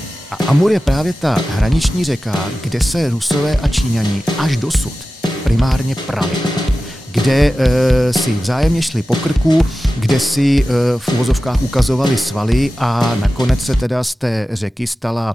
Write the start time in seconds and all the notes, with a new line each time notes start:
0.39 snare, open hi-hat
0.87 kick, open hi-hat
1.36 snare, open hi-hat
1.60 kick
1.72 kick
1.85 kick, open hi-hat
2.33 snare, open hi-hat
2.80 kick, open hi-hat
3.30 snare, open hi-hat
3.54 kick
3.66 kick
3.78 kick, open hi-hat
4.03 snare
4.27 snare, open hi-hat
4.75 kick, open hi-hat
5.23 snare, open hi-hat
5.47 kick
5.59 kick
5.71 kick, open hi-hat
5.97 snare
6.21 snare
6.33 snare
6.44 snare
6.57 snare
6.68 kick, open hi-hat
7.17 snare, open hi-hat
7.41 kick
7.66 kick, open hi-hat
7.90 kick
8.14 snare, open hi-hat
8.63 kick, open hi-hat
9.12 snare, open hi-hat
9.36 kick
9.49 snare
9.60 kick, open hi-hat
9.85 kick, snare
10.08 snare, open hi-hat
10.57 kick, open hi-hat
11.07 snare, open hi-hat
11.31 kick
11.55 kick, open hi-hat
11.79 kick
12.04 snare, open hi-hat
12.52 kick, open hi-hat
13.00 snare, open hi-hat
13.25 kick
13.38 snare
13.49 kick, open hi-hat
13.73 kick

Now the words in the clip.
A Amur je právě ta hraniční řeka, kde se Rusové a Číňani až dosud primárně prali. Kde e, si vzájemně šli po krku, kde si e, v uvozovkách ukazovali svaly a nakonec se teda z té řeky stala